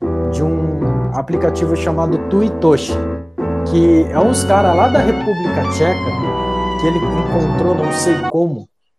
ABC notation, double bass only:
X:1
M:4/4
L:1/8
Q:1/4=116
K:Em
V:1 name="Double bass" clef=bass
E,,3 B,,, z E,,3 | E,,3 E,, z E,,3 | F,,,3 C,, z F,,,2 A,,, | B,,,3 B,,, B,,, F,,, z2 |]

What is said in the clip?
de um aplicativo chamado Tuitoshi, que é uns caras lá da República Tcheca, que ele encontrou, não sei como,